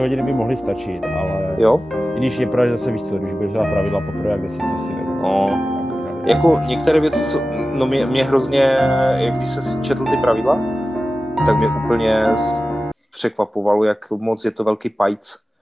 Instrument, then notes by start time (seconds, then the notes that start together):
grand piano
Already playing: A#1 A#3 D4 F4 D5 G5
0.18 A#3 D4 F4 F5
0.63 D4 F4
1.03 D#2 D#5
1.48 D#4 G4
1.91 G3 D#4 G4 C5
2.37 D#4 G4
2.81 G3 D#4 G4
3.23 D#4 G4
3.59 D#2
3.64 D#5
4.13 C4 F4
4.60 A3 C4 F4 A5
5.07 C4 F4
5.48 A3 C4 F4 G5
5.91 C4 F4
6.24 G5
6.29 D2 F5
6.73 D4 F4
7.13 A#3 D4 F4 D5
7.58 D4 F4
7.98 A#3 D4 F4
8.40 D4 F4
8.78 C2 F5
9.23 D#4 F4
9.66 A3 D#4 F4
10.06 D#4 F4 A5
10.52 A3 D#4 F4
10.95 D#4 F4
11.37 D2 A#5
11.83 D4 F4
12.25 A#3 D4 F4 F5
12.70 D4 F4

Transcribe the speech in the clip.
hodiny by mohly stačit, ale Jo? i když je pravda, že zase víš co, když budeš hrát pravidla poprvé, jak si co si, tak No. Jako některé věci jsou, no mě, mě hrozně, jak když jsem si četl ty pravidla, tak mě úplně překvapovalo, jak moc je to velký pajc,